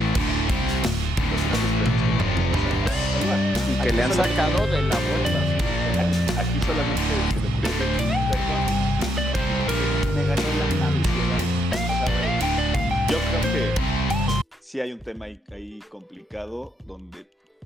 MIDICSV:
0, 0, Header, 1, 5, 480
1, 0, Start_track
1, 0, Key_signature, -1, "minor"
1, 0, Tempo, 681044
1, 107, Time_signature, 4, 2, 24, 8
1, 10163, End_track
2, 0, Start_track
2, 0, Title_t, "Lead electric guitar"
2, 0, Program_c, 0, 29
2, 2022, Note_on_c, 0, 74, 95
2, 2957, Note_off_c, 0, 74, 0
2, 2994, Note_on_c, 0, 74, 86
2, 3224, Note_off_c, 0, 74, 0
2, 3229, Note_on_c, 0, 72, 86
2, 3345, Note_off_c, 0, 72, 0
2, 3351, Note_on_c, 0, 69, 80
2, 3466, Note_off_c, 0, 69, 0
2, 3475, Note_on_c, 0, 72, 74
2, 3696, Note_off_c, 0, 72, 0
2, 3699, Note_on_c, 0, 74, 108
2, 5117, Note_off_c, 0, 74, 0
2, 5387, Note_on_c, 0, 69, 87
2, 5498, Note_off_c, 0, 69, 0
2, 5501, Note_on_c, 0, 72, 102
2, 5622, Note_off_c, 0, 72, 0
2, 5633, Note_on_c, 0, 74, 90
2, 5746, Note_off_c, 0, 74, 0
2, 5746, Note_on_c, 0, 79, 97
2, 6446, Note_off_c, 0, 79, 0
2, 6467, Note_on_c, 0, 74, 83
2, 6581, Note_off_c, 0, 74, 0
2, 6584, Note_on_c, 0, 72, 82
2, 6820, Note_off_c, 0, 72, 0
2, 6825, Note_on_c, 0, 70, 108
2, 7758, Note_off_c, 0, 70, 0
2, 8265, Note_on_c, 0, 77, 108
2, 8378, Note_off_c, 0, 77, 0
2, 8381, Note_on_c, 0, 79, 96
2, 8500, Note_off_c, 0, 79, 0
2, 8509, Note_on_c, 0, 74, 93
2, 8619, Note_on_c, 0, 77, 102
2, 8625, Note_off_c, 0, 74, 0
2, 8739, Note_off_c, 0, 77, 0
2, 8757, Note_on_c, 0, 79, 90
2, 8867, Note_on_c, 0, 74, 98
2, 8868, Note_off_c, 0, 79, 0
2, 8978, Note_on_c, 0, 77, 101
2, 8983, Note_off_c, 0, 74, 0
2, 9095, Note_off_c, 0, 77, 0
2, 9097, Note_on_c, 0, 79, 100
2, 9218, Note_off_c, 0, 79, 0
2, 9228, Note_on_c, 0, 74, 81
2, 9459, Note_off_c, 0, 74, 0
2, 9472, Note_on_c, 0, 72, 95
2, 9701, Note_off_c, 0, 72, 0
2, 9941, Note_on_c, 0, 81, 110
2, 10059, Note_off_c, 0, 81, 0
2, 10065, Note_on_c, 0, 84, 93
2, 10163, Note_off_c, 0, 84, 0
2, 10163, End_track
3, 0, Start_track
3, 0, Title_t, "Distorted electric guitar"
3, 0, Program_c, 1, 30
3, 0, Note_on_c, 1, 45, 85
3, 0, Note_on_c, 1, 52, 104
3, 0, Note_on_c, 1, 57, 103
3, 99, Note_off_c, 1, 45, 0
3, 101, Note_off_c, 1, 52, 0
3, 102, Note_off_c, 1, 57, 0
3, 106, Note_on_c, 1, 38, 97
3, 110, Note_on_c, 1, 45, 104
3, 112, Note_on_c, 1, 50, 111
3, 337, Note_off_c, 1, 38, 0
3, 340, Note_off_c, 1, 45, 0
3, 340, Note_on_c, 1, 48, 103
3, 342, Note_off_c, 1, 50, 0
3, 343, Note_on_c, 1, 55, 102
3, 349, Note_on_c, 1, 60, 108
3, 576, Note_off_c, 1, 48, 0
3, 577, Note_off_c, 1, 55, 0
3, 581, Note_off_c, 1, 60, 0
3, 587, Note_on_c, 1, 38, 71
3, 590, Note_on_c, 1, 45, 70
3, 779, Note_off_c, 1, 38, 0
3, 780, Note_off_c, 1, 45, 0
3, 829, Note_on_c, 1, 38, 89
3, 830, Note_on_c, 1, 45, 81
3, 834, Note_on_c, 1, 50, 90
3, 1061, Note_off_c, 1, 38, 0
3, 1061, Note_off_c, 1, 45, 0
3, 1063, Note_off_c, 1, 50, 0
3, 1070, Note_on_c, 1, 45, 94
3, 1074, Note_on_c, 1, 52, 91
3, 1076, Note_on_c, 1, 57, 105
3, 1541, Note_off_c, 1, 45, 0
3, 1543, Note_off_c, 1, 52, 0
3, 1544, Note_off_c, 1, 57, 0
3, 1550, Note_on_c, 1, 41, 98
3, 1552, Note_on_c, 1, 48, 104
3, 1553, Note_on_c, 1, 53, 101
3, 1781, Note_off_c, 1, 41, 0
3, 1782, Note_off_c, 1, 48, 0
3, 1783, Note_off_c, 1, 53, 0
3, 1789, Note_on_c, 1, 43, 91
3, 1791, Note_on_c, 1, 50, 96
3, 1794, Note_on_c, 1, 55, 99
3, 2019, Note_off_c, 1, 55, 0
3, 2021, Note_off_c, 1, 43, 0
3, 2022, Note_off_c, 1, 50, 0
3, 2027, Note_on_c, 1, 48, 77
3, 2028, Note_on_c, 1, 55, 85
3, 2031, Note_on_c, 1, 60, 93
3, 2253, Note_off_c, 1, 48, 0
3, 2253, Note_off_c, 1, 55, 0
3, 2255, Note_off_c, 1, 60, 0
3, 2264, Note_on_c, 1, 48, 70
3, 2269, Note_on_c, 1, 55, 76
3, 2482, Note_off_c, 1, 48, 0
3, 2484, Note_off_c, 1, 55, 0
3, 2501, Note_on_c, 1, 48, 68
3, 2502, Note_on_c, 1, 55, 79
3, 2720, Note_off_c, 1, 48, 0
3, 2721, Note_off_c, 1, 55, 0
3, 2737, Note_on_c, 1, 48, 83
3, 2742, Note_on_c, 1, 55, 86
3, 2743, Note_on_c, 1, 60, 88
3, 2968, Note_off_c, 1, 48, 0
3, 2971, Note_off_c, 1, 55, 0
3, 2971, Note_off_c, 1, 60, 0
3, 2980, Note_on_c, 1, 43, 80
3, 2985, Note_on_c, 1, 50, 92
3, 2985, Note_on_c, 1, 55, 98
3, 3210, Note_off_c, 1, 43, 0
3, 3212, Note_off_c, 1, 50, 0
3, 3212, Note_off_c, 1, 55, 0
3, 3223, Note_on_c, 1, 43, 73
3, 3225, Note_on_c, 1, 50, 70
3, 3442, Note_off_c, 1, 43, 0
3, 3443, Note_off_c, 1, 50, 0
3, 3461, Note_on_c, 1, 43, 91
3, 3465, Note_on_c, 1, 50, 99
3, 3468, Note_on_c, 1, 55, 116
3, 3691, Note_off_c, 1, 43, 0
3, 3693, Note_off_c, 1, 50, 0
3, 3694, Note_off_c, 1, 55, 0
3, 3707, Note_on_c, 1, 43, 66
3, 3710, Note_on_c, 1, 50, 78
3, 3924, Note_off_c, 1, 43, 0
3, 3925, Note_off_c, 1, 50, 0
3, 3945, Note_on_c, 1, 46, 84
3, 3948, Note_on_c, 1, 53, 99
3, 3951, Note_on_c, 1, 58, 102
3, 4173, Note_off_c, 1, 46, 0
3, 4174, Note_off_c, 1, 53, 0
3, 4176, Note_off_c, 1, 58, 0
3, 4186, Note_on_c, 1, 46, 74
3, 4189, Note_on_c, 1, 53, 81
3, 4404, Note_off_c, 1, 46, 0
3, 4405, Note_off_c, 1, 53, 0
3, 4430, Note_on_c, 1, 46, 73
3, 4433, Note_on_c, 1, 53, 88
3, 4646, Note_off_c, 1, 46, 0
3, 4647, Note_off_c, 1, 53, 0
3, 4672, Note_on_c, 1, 46, 82
3, 4675, Note_on_c, 1, 53, 81
3, 4677, Note_on_c, 1, 58, 86
3, 4897, Note_off_c, 1, 46, 0
3, 4898, Note_off_c, 1, 53, 0
3, 4899, Note_off_c, 1, 58, 0
3, 4914, Note_on_c, 1, 38, 83
3, 4915, Note_on_c, 1, 45, 100
3, 4918, Note_on_c, 1, 50, 93
3, 5138, Note_off_c, 1, 38, 0
3, 5138, Note_off_c, 1, 45, 0
3, 5139, Note_off_c, 1, 50, 0
3, 5154, Note_on_c, 1, 38, 82
3, 5158, Note_on_c, 1, 45, 74
3, 5368, Note_off_c, 1, 38, 0
3, 5370, Note_off_c, 1, 45, 0
3, 5394, Note_on_c, 1, 38, 85
3, 5397, Note_on_c, 1, 45, 102
3, 5401, Note_on_c, 1, 50, 96
3, 5618, Note_off_c, 1, 38, 0
3, 5619, Note_off_c, 1, 45, 0
3, 5621, Note_off_c, 1, 50, 0
3, 5635, Note_on_c, 1, 38, 73
3, 5637, Note_on_c, 1, 45, 76
3, 5849, Note_off_c, 1, 38, 0
3, 5849, Note_off_c, 1, 45, 0
3, 5875, Note_on_c, 1, 48, 89
3, 5877, Note_on_c, 1, 55, 92
3, 5878, Note_on_c, 1, 60, 91
3, 6098, Note_off_c, 1, 48, 0
3, 6099, Note_off_c, 1, 55, 0
3, 6100, Note_off_c, 1, 60, 0
3, 6116, Note_on_c, 1, 48, 75
3, 6119, Note_on_c, 1, 55, 78
3, 6329, Note_off_c, 1, 48, 0
3, 6331, Note_off_c, 1, 55, 0
3, 6353, Note_on_c, 1, 48, 68
3, 6358, Note_on_c, 1, 55, 76
3, 6567, Note_off_c, 1, 48, 0
3, 6570, Note_off_c, 1, 55, 0
3, 6595, Note_on_c, 1, 48, 80
3, 6597, Note_on_c, 1, 55, 87
3, 6599, Note_on_c, 1, 60, 95
3, 6818, Note_off_c, 1, 48, 0
3, 6819, Note_off_c, 1, 55, 0
3, 6820, Note_off_c, 1, 60, 0
3, 6828, Note_on_c, 1, 43, 84
3, 6830, Note_on_c, 1, 50, 87
3, 6836, Note_on_c, 1, 55, 102
3, 7054, Note_off_c, 1, 43, 0
3, 7055, Note_off_c, 1, 50, 0
3, 7058, Note_off_c, 1, 55, 0
3, 7070, Note_on_c, 1, 43, 63
3, 7075, Note_on_c, 1, 50, 79
3, 7286, Note_off_c, 1, 43, 0
3, 7288, Note_off_c, 1, 50, 0
3, 7309, Note_on_c, 1, 43, 85
3, 7314, Note_on_c, 1, 50, 90
3, 7314, Note_on_c, 1, 55, 101
3, 7535, Note_off_c, 1, 43, 0
3, 7537, Note_off_c, 1, 50, 0
3, 7537, Note_off_c, 1, 55, 0
3, 7548, Note_on_c, 1, 43, 71
3, 7551, Note_on_c, 1, 50, 90
3, 7764, Note_off_c, 1, 43, 0
3, 7766, Note_off_c, 1, 50, 0
3, 7788, Note_on_c, 1, 46, 85
3, 7792, Note_on_c, 1, 53, 83
3, 7793, Note_on_c, 1, 58, 100
3, 8014, Note_off_c, 1, 46, 0
3, 8016, Note_off_c, 1, 53, 0
3, 8016, Note_off_c, 1, 58, 0
3, 8031, Note_on_c, 1, 46, 68
3, 8034, Note_on_c, 1, 53, 81
3, 8245, Note_off_c, 1, 46, 0
3, 8247, Note_off_c, 1, 53, 0
3, 8262, Note_on_c, 1, 46, 65
3, 8265, Note_on_c, 1, 53, 78
3, 8481, Note_off_c, 1, 46, 0
3, 8482, Note_off_c, 1, 53, 0
3, 8507, Note_on_c, 1, 46, 94
3, 8509, Note_on_c, 1, 53, 98
3, 8512, Note_on_c, 1, 58, 87
3, 8732, Note_off_c, 1, 46, 0
3, 8733, Note_off_c, 1, 53, 0
3, 8735, Note_off_c, 1, 58, 0
3, 8743, Note_on_c, 1, 38, 91
3, 8748, Note_on_c, 1, 45, 96
3, 8750, Note_on_c, 1, 50, 95
3, 8970, Note_off_c, 1, 38, 0
3, 8973, Note_off_c, 1, 45, 0
3, 8974, Note_off_c, 1, 50, 0
3, 8981, Note_on_c, 1, 38, 72
3, 8983, Note_on_c, 1, 45, 73
3, 9199, Note_off_c, 1, 38, 0
3, 9200, Note_off_c, 1, 45, 0
3, 9222, Note_on_c, 1, 38, 97
3, 9225, Note_on_c, 1, 45, 96
3, 9227, Note_on_c, 1, 50, 98
3, 9449, Note_off_c, 1, 38, 0
3, 9450, Note_off_c, 1, 45, 0
3, 9451, Note_off_c, 1, 50, 0
3, 9463, Note_on_c, 1, 38, 77
3, 9465, Note_on_c, 1, 45, 77
3, 9679, Note_off_c, 1, 38, 0
3, 9681, Note_off_c, 1, 45, 0
3, 9700, Note_on_c, 1, 48, 91
3, 9704, Note_on_c, 1, 55, 97
3, 9704, Note_on_c, 1, 60, 91
3, 9927, Note_off_c, 1, 48, 0
3, 9929, Note_off_c, 1, 55, 0
3, 9929, Note_off_c, 1, 60, 0
3, 9936, Note_on_c, 1, 48, 73
3, 9942, Note_on_c, 1, 55, 79
3, 10155, Note_off_c, 1, 48, 0
3, 10159, Note_off_c, 1, 55, 0
3, 10163, End_track
4, 0, Start_track
4, 0, Title_t, "Picked electric bass"
4, 0, Program_c, 2, 34
4, 0, Note_on_c, 2, 33, 93
4, 79, Note_off_c, 2, 33, 0
4, 109, Note_on_c, 2, 26, 96
4, 331, Note_off_c, 2, 26, 0
4, 348, Note_on_c, 2, 36, 95
4, 571, Note_off_c, 2, 36, 0
4, 589, Note_on_c, 2, 26, 72
4, 811, Note_off_c, 2, 26, 0
4, 826, Note_on_c, 2, 26, 96
4, 1050, Note_off_c, 2, 26, 0
4, 1066, Note_on_c, 2, 33, 91
4, 1518, Note_off_c, 2, 33, 0
4, 1544, Note_on_c, 2, 29, 99
4, 1769, Note_off_c, 2, 29, 0
4, 1780, Note_on_c, 2, 31, 88
4, 2007, Note_off_c, 2, 31, 0
4, 2024, Note_on_c, 2, 36, 89
4, 2248, Note_off_c, 2, 36, 0
4, 2260, Note_on_c, 2, 43, 82
4, 2485, Note_off_c, 2, 43, 0
4, 2495, Note_on_c, 2, 36, 76
4, 2723, Note_off_c, 2, 36, 0
4, 2741, Note_on_c, 2, 33, 75
4, 2967, Note_off_c, 2, 33, 0
4, 2984, Note_on_c, 2, 34, 90
4, 3208, Note_off_c, 2, 34, 0
4, 3225, Note_on_c, 2, 31, 85
4, 3449, Note_off_c, 2, 31, 0
4, 3466, Note_on_c, 2, 34, 84
4, 3690, Note_off_c, 2, 34, 0
4, 3705, Note_on_c, 2, 41, 87
4, 3929, Note_off_c, 2, 41, 0
4, 3942, Note_on_c, 2, 34, 91
4, 4168, Note_off_c, 2, 34, 0
4, 4183, Note_on_c, 2, 41, 90
4, 4408, Note_off_c, 2, 41, 0
4, 4422, Note_on_c, 2, 34, 81
4, 4648, Note_off_c, 2, 34, 0
4, 4667, Note_on_c, 2, 34, 93
4, 4891, Note_off_c, 2, 34, 0
4, 4900, Note_on_c, 2, 26, 103
4, 5127, Note_off_c, 2, 26, 0
4, 5152, Note_on_c, 2, 36, 88
4, 5373, Note_off_c, 2, 36, 0
4, 5381, Note_on_c, 2, 26, 86
4, 5607, Note_off_c, 2, 26, 0
4, 5614, Note_on_c, 2, 35, 90
4, 5844, Note_off_c, 2, 35, 0
4, 5867, Note_on_c, 2, 36, 87
4, 6090, Note_off_c, 2, 36, 0
4, 6095, Note_on_c, 2, 31, 81
4, 6324, Note_off_c, 2, 31, 0
4, 6337, Note_on_c, 2, 36, 92
4, 6565, Note_off_c, 2, 36, 0
4, 6590, Note_on_c, 2, 36, 98
4, 6810, Note_off_c, 2, 36, 0
4, 6814, Note_on_c, 2, 34, 100
4, 7043, Note_off_c, 2, 34, 0
4, 7065, Note_on_c, 2, 31, 86
4, 7289, Note_off_c, 2, 31, 0
4, 7295, Note_on_c, 2, 34, 83
4, 7523, Note_off_c, 2, 34, 0
4, 7539, Note_on_c, 2, 41, 94
4, 7765, Note_off_c, 2, 41, 0
4, 7785, Note_on_c, 2, 34, 84
4, 8008, Note_off_c, 2, 34, 0
4, 8019, Note_on_c, 2, 41, 85
4, 8245, Note_off_c, 2, 41, 0
4, 8261, Note_on_c, 2, 34, 86
4, 8486, Note_off_c, 2, 34, 0
4, 8506, Note_on_c, 2, 34, 88
4, 8729, Note_off_c, 2, 34, 0
4, 8732, Note_on_c, 2, 26, 92
4, 8961, Note_off_c, 2, 26, 0
4, 8984, Note_on_c, 2, 36, 87
4, 9207, Note_off_c, 2, 36, 0
4, 9217, Note_on_c, 2, 26, 89
4, 9442, Note_off_c, 2, 26, 0
4, 9453, Note_on_c, 2, 33, 87
4, 9680, Note_off_c, 2, 33, 0
4, 9703, Note_on_c, 2, 36, 90
4, 9925, Note_off_c, 2, 36, 0
4, 9933, Note_on_c, 2, 31, 83
4, 10160, Note_off_c, 2, 31, 0
4, 10163, End_track
5, 0, Start_track
5, 0, Title_t, "Drums"
5, 106, Note_on_c, 9, 49, 86
5, 109, Note_on_c, 9, 36, 111
5, 176, Note_off_c, 9, 49, 0
5, 179, Note_off_c, 9, 36, 0
5, 349, Note_on_c, 9, 36, 118
5, 351, Note_on_c, 9, 49, 65
5, 420, Note_off_c, 9, 36, 0
5, 421, Note_off_c, 9, 49, 0
5, 476, Note_on_c, 9, 38, 34
5, 547, Note_off_c, 9, 38, 0
5, 589, Note_on_c, 9, 49, 68
5, 596, Note_on_c, 9, 38, 111
5, 659, Note_off_c, 9, 49, 0
5, 667, Note_off_c, 9, 38, 0
5, 825, Note_on_c, 9, 49, 66
5, 828, Note_on_c, 9, 36, 110
5, 896, Note_off_c, 9, 49, 0
5, 898, Note_off_c, 9, 36, 0
5, 961, Note_on_c, 9, 38, 39
5, 1032, Note_off_c, 9, 38, 0
5, 1081, Note_on_c, 9, 38, 69
5, 1151, Note_off_c, 9, 38, 0
5, 1309, Note_on_c, 9, 48, 73
5, 1379, Note_off_c, 9, 48, 0
5, 1550, Note_on_c, 9, 47, 72
5, 1620, Note_off_c, 9, 47, 0
5, 1670, Note_on_c, 9, 45, 82
5, 1740, Note_off_c, 9, 45, 0
5, 1790, Note_on_c, 9, 43, 100
5, 1861, Note_off_c, 9, 43, 0
5, 1909, Note_on_c, 9, 43, 95
5, 1980, Note_off_c, 9, 43, 0
5, 2025, Note_on_c, 9, 36, 111
5, 2028, Note_on_c, 9, 49, 73
5, 2028, Note_on_c, 9, 57, 109
5, 2095, Note_off_c, 9, 36, 0
5, 2098, Note_off_c, 9, 49, 0
5, 2098, Note_off_c, 9, 57, 0
5, 2264, Note_on_c, 9, 49, 59
5, 2334, Note_off_c, 9, 49, 0
5, 2502, Note_on_c, 9, 49, 72
5, 2509, Note_on_c, 9, 38, 98
5, 2572, Note_off_c, 9, 49, 0
5, 2580, Note_off_c, 9, 38, 0
5, 2745, Note_on_c, 9, 36, 87
5, 2747, Note_on_c, 9, 49, 59
5, 2815, Note_off_c, 9, 36, 0
5, 2817, Note_off_c, 9, 49, 0
5, 2986, Note_on_c, 9, 49, 80
5, 3056, Note_off_c, 9, 49, 0
5, 3224, Note_on_c, 9, 49, 49
5, 3225, Note_on_c, 9, 36, 82
5, 3294, Note_off_c, 9, 49, 0
5, 3296, Note_off_c, 9, 36, 0
5, 3466, Note_on_c, 9, 49, 65
5, 3473, Note_on_c, 9, 38, 110
5, 3536, Note_off_c, 9, 49, 0
5, 3544, Note_off_c, 9, 38, 0
5, 3708, Note_on_c, 9, 49, 61
5, 3779, Note_off_c, 9, 49, 0
5, 3941, Note_on_c, 9, 49, 79
5, 3945, Note_on_c, 9, 36, 113
5, 4011, Note_off_c, 9, 49, 0
5, 4015, Note_off_c, 9, 36, 0
5, 4185, Note_on_c, 9, 49, 57
5, 4256, Note_off_c, 9, 49, 0
5, 4312, Note_on_c, 9, 38, 32
5, 4382, Note_off_c, 9, 38, 0
5, 4424, Note_on_c, 9, 49, 64
5, 4432, Note_on_c, 9, 38, 109
5, 4494, Note_off_c, 9, 49, 0
5, 4502, Note_off_c, 9, 38, 0
5, 4669, Note_on_c, 9, 36, 82
5, 4670, Note_on_c, 9, 49, 62
5, 4739, Note_off_c, 9, 36, 0
5, 4741, Note_off_c, 9, 49, 0
5, 4911, Note_on_c, 9, 49, 87
5, 4981, Note_off_c, 9, 49, 0
5, 5150, Note_on_c, 9, 36, 84
5, 5151, Note_on_c, 9, 49, 55
5, 5220, Note_off_c, 9, 36, 0
5, 5221, Note_off_c, 9, 49, 0
5, 5392, Note_on_c, 9, 49, 77
5, 5400, Note_on_c, 9, 38, 86
5, 5462, Note_off_c, 9, 49, 0
5, 5470, Note_off_c, 9, 38, 0
5, 5629, Note_on_c, 9, 49, 64
5, 5700, Note_off_c, 9, 49, 0
5, 5870, Note_on_c, 9, 36, 103
5, 5870, Note_on_c, 9, 49, 73
5, 5940, Note_off_c, 9, 49, 0
5, 5941, Note_off_c, 9, 36, 0
5, 6115, Note_on_c, 9, 49, 60
5, 6186, Note_off_c, 9, 49, 0
5, 6352, Note_on_c, 9, 49, 76
5, 6359, Note_on_c, 9, 38, 92
5, 6422, Note_off_c, 9, 49, 0
5, 6430, Note_off_c, 9, 38, 0
5, 6590, Note_on_c, 9, 36, 89
5, 6590, Note_on_c, 9, 49, 64
5, 6660, Note_off_c, 9, 36, 0
5, 6661, Note_off_c, 9, 49, 0
5, 6829, Note_on_c, 9, 49, 77
5, 6900, Note_off_c, 9, 49, 0
5, 7069, Note_on_c, 9, 36, 81
5, 7073, Note_on_c, 9, 49, 55
5, 7140, Note_off_c, 9, 36, 0
5, 7143, Note_off_c, 9, 49, 0
5, 7308, Note_on_c, 9, 49, 69
5, 7316, Note_on_c, 9, 38, 100
5, 7378, Note_off_c, 9, 49, 0
5, 7386, Note_off_c, 9, 38, 0
5, 7546, Note_on_c, 9, 49, 57
5, 7616, Note_off_c, 9, 49, 0
5, 7782, Note_on_c, 9, 49, 77
5, 7786, Note_on_c, 9, 36, 108
5, 7853, Note_off_c, 9, 49, 0
5, 7857, Note_off_c, 9, 36, 0
5, 8028, Note_on_c, 9, 49, 58
5, 8098, Note_off_c, 9, 49, 0
5, 8267, Note_on_c, 9, 49, 75
5, 8275, Note_on_c, 9, 38, 100
5, 8338, Note_off_c, 9, 49, 0
5, 8346, Note_off_c, 9, 38, 0
5, 8502, Note_on_c, 9, 49, 63
5, 8505, Note_on_c, 9, 36, 89
5, 8573, Note_off_c, 9, 49, 0
5, 8575, Note_off_c, 9, 36, 0
5, 8743, Note_on_c, 9, 49, 77
5, 8813, Note_off_c, 9, 49, 0
5, 8982, Note_on_c, 9, 49, 54
5, 8984, Note_on_c, 9, 36, 80
5, 9052, Note_off_c, 9, 49, 0
5, 9054, Note_off_c, 9, 36, 0
5, 9220, Note_on_c, 9, 49, 69
5, 9228, Note_on_c, 9, 38, 112
5, 9291, Note_off_c, 9, 49, 0
5, 9299, Note_off_c, 9, 38, 0
5, 9462, Note_on_c, 9, 49, 61
5, 9532, Note_off_c, 9, 49, 0
5, 9699, Note_on_c, 9, 49, 74
5, 9702, Note_on_c, 9, 36, 112
5, 9769, Note_off_c, 9, 49, 0
5, 9773, Note_off_c, 9, 36, 0
5, 9939, Note_on_c, 9, 49, 65
5, 10010, Note_off_c, 9, 49, 0
5, 10065, Note_on_c, 9, 38, 34
5, 10135, Note_off_c, 9, 38, 0
5, 10163, End_track
0, 0, End_of_file